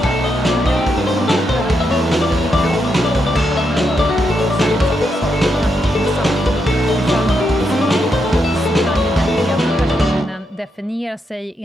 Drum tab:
CC |----------------|----------------|x---------------|----------------|
HH |o-o-o-o-o-o-o-o-|o-o-o-o-o-o-o-o-|--o-o-o-o-o-o-o-|o-o-o-o-o-o-o-o-|
SD |----o-------o---|----o-------o---|----o-------o---|----o-------o---|
FT |----------------|----------------|----------------|----------------|
BD |o-----o-o-----o-|o-----o-o-----o-|o-----o-o-----o-|------o-o-----o-|

CC |----------------|----------------|x---------------|
HH |o-o-o-o-o-o-o-o-|o-o-o-o-o-o-----|----------------|
SD |----o-------o---|----o-------o---|----------------|
FT |----------------|---------------o|----------------|
BD |o-----o-o-----o-|o-----o-o-----o-|o---------------|